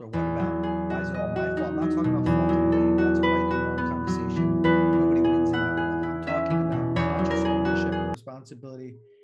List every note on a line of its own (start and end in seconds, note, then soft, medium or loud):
0.13 2.25 E2 soft
0.40 1.80 F#3 soft
0.63 4.53 G#4 soft
0.90 1.35 F#4 soft
1.14 2.31 D#5 soft
1.36 2.97 F#4 soft
1.57 2.29 D#4 soft
1.82 2.48 F#3 soft
2.04 2.30 B2 soft
2.26 4.63 E2 medium
2.49 4.06 F#3 soft
2.72 4.65 A4 soft
2.98 3.49 F#4 soft
3.23 4.63 B4 medium
3.51 4.67 F#4 soft
3.78 6.99 B3 soft
4.07 4.68 F#3 soft
4.36 4.67 E3 soft
4.64 6.95 E2 soft
4.64 6.99 B4 medium
4.93 6.49 E3 soft
5.24 5.76 G#4 soft
5.53 6.02 E4 soft
5.53 6.76 F#5 medium
5.77 7.44 G#4 soft
6.03 8.14 E4 soft
6.27 8.14 C#4 soft
6.27 8.14 E5 medium
6.50 6.99 E3 soft
6.72 6.98 B2 soft
6.96 8.14 E2 medium
6.96 8.14 C#5 medium
7.19 8.14 F#3 soft
7.31 8.14 A#4 medium
7.45 7.91 G#4 soft
7.65 8.14 F#4 soft
7.92 8.14 G#4 soft